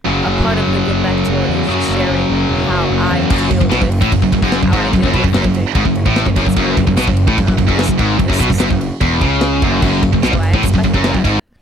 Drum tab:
CC |----------------|----------------|x---------------|----------------|
RD |----------------|----------------|--x-x-x-x-x-x-x-|x-x-x-x-x-x-x-x-|
SD |----------------|----------------|----o-------o---|----o-------o---|
BD |----------------|----------------|o-oo-o-ooooo-oo-|oooo-o--oo-o-ooo|

CC |----------------|----------------|x---------------|
RD |x-x-x-x-x-x-x-x-|x-x-x-x-x-x-x-x-|--x-x-x-x-x-x-x-|
SD |----o-------o---|----o-------o---|----o-------o---|
BD |o-oo-o-ooooo-oo-|oooo-o--o-o---o-|o-oo-o-ooooo-oo-|